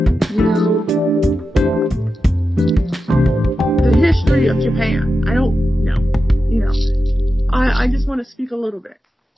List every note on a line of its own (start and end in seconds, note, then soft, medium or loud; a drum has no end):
0.05 0.19 E2 medium
0.05 0.13 G4 soft
0.05 0.13 A4 soft
0.05 kick medium
0.20 muted upright bass stroke soft
0.20 snare medium
0.20 closed hi-hat medium
0.38 0.66 F3 medium
0.38 0.80 A3 medium
0.38 0.80 D4 medium
0.38 0.80 E4 medium
0.38 0.81 G4 medium
0.38 0.81 A4 loud
0.55 closed hi-hat soft
0.87 1.31 E3 medium
0.87 1.31 A3 medium
0.87 1.31 D4 medium
0.87 1.31 G4 medium
0.87 1.32 D5 medium
0.87 closed hi-hat medium
1.22 1.38 F2 medium
1.22 closed hi-hat medium
1.40 1.48 G4 soft
1.40 1.49 D5 soft
1.55 1.71 F2 medium
1.55 1.84 E3 medium
1.55 1.85 A3 medium
1.55 1.85 D4 medium
1.55 1.85 G4 medium
1.55 1.85 C5 loud
1.55 kick medium
1.55 closed hi-hat medium
1.89 2.05 A2 medium
1.89 1.99 G4 soft
1.89 2.00 A4 soft
1.89 closed hi-hat medium
2.24 2.66 F2 medium
2.24 kick medium
2.24 closed hi-hat medium
2.57 2.73 E3 medium
2.57 2.73 A3 medium
2.57 2.73 D4 medium
2.57 2.73 G4 medium
2.57 2.74 B4 medium
2.57 closed hi-hat soft
2.76 2.89 F3 medium
2.76 2.83 G4 soft
2.76 kick medium
2.92 snare soft
3.08 3.23 C2 medium
3.08 3.50 E3 medium
3.08 3.51 A3 medium
3.08 3.51 D4 medium
3.08 3.51 G4 medium
3.08 3.51 C5 medium
3.08 high tom soft
3.26 3.41 A2 medium
3.26 kick soft
3.44 kick soft
3.58 4.01 E3 medium
3.58 4.02 A3 medium
3.58 4.02 D4 medium
3.58 4.02 G4 medium
3.58 4.02 C5 medium
3.58 3.91 G5 medium
3.58 muted upright bass stroke soft
3.58 mid tom medium
3.78 3.90 C2 medium
3.78 mid tom medium
3.93 4.21 F2 medium
3.93 4.25 A5 medium
3.93 floor tom medium
4.11 4.19 G4 soft
4.11 4.20 A4 soft
4.11 kick medium
4.23 8.03 F1 medium
4.23 7.99 E3 medium
4.23 8.01 A3 medium
4.23 8.03 D4 medium
4.23 kick medium
4.23 crash medium
4.29 8.05 G4 medium
4.29 8.06 C5 medium
5.96 mid tom soft
6.14 floor tom medium
6.30 kick medium